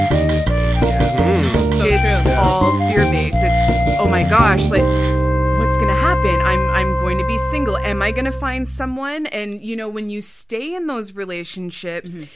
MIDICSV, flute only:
0, 0, Header, 1, 2, 480
1, 0, Start_track
1, 0, Key_signature, -3, "minor"
1, 0, Tempo, 357782
1, 621, Time_signature, 4, 2, 24, 8
1, 12755, End_track
2, 0, Start_track
2, 0, Title_t, "Flute"
2, 0, Program_c, 0, 73
2, 165, Note_on_c, 0, 75, 90
2, 600, Note_off_c, 0, 75, 0
2, 654, Note_on_c, 0, 74, 96
2, 998, Note_off_c, 0, 74, 0
2, 1008, Note_on_c, 0, 79, 57
2, 1115, Note_on_c, 0, 77, 72
2, 1135, Note_off_c, 0, 79, 0
2, 1828, Note_off_c, 0, 77, 0
2, 2558, Note_on_c, 0, 79, 98
2, 2997, Note_off_c, 0, 79, 0
2, 3032, Note_on_c, 0, 79, 77
2, 3250, Note_off_c, 0, 79, 0
2, 3270, Note_on_c, 0, 82, 86
2, 3351, Note_off_c, 0, 82, 0
2, 3496, Note_on_c, 0, 84, 95
2, 3722, Note_off_c, 0, 84, 0
2, 3745, Note_on_c, 0, 77, 79
2, 3919, Note_on_c, 0, 80, 66
2, 3939, Note_off_c, 0, 77, 0
2, 3974, Note_on_c, 0, 79, 86
2, 3994, Note_off_c, 0, 80, 0
2, 4203, Note_off_c, 0, 79, 0
2, 4211, Note_on_c, 0, 79, 71
2, 4291, Note_off_c, 0, 79, 0
2, 4455, Note_on_c, 0, 77, 89
2, 5845, Note_off_c, 0, 77, 0
2, 6381, Note_on_c, 0, 72, 81
2, 11243, Note_off_c, 0, 72, 0
2, 12755, End_track
0, 0, End_of_file